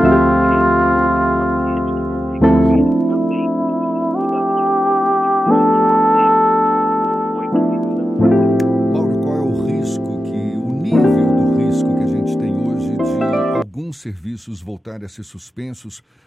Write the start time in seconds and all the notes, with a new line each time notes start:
Already playing: F4
0.02 D2 F3 A3 C4 F#4 E5
0.12 G4
2.41 D2 F3 A3 C4 E4 A4
2.73 F3 A3 C4
2.78 D4 E4
4.15 G4
5.46 F3 A3 B3
5.51 D4 G4 A4
7.52 F3 A3 B3 D4 E4
8.19 A2 F3 A3 C4
8.24 E4 F4
8.31 G4
10.91 E3 A#3 C4
10.96 D4 F#4
11.04 G4
12.99 E4 C5
13.21 G4 E5
13.33 D5
13.55 E4 C5